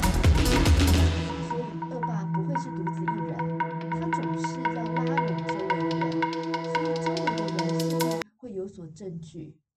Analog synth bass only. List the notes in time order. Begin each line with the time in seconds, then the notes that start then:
0.03 E1
0.14 E1
0.35 E1
0.45 E1
0.56 E1
0.77 E1
0.87 E1
0.98 E1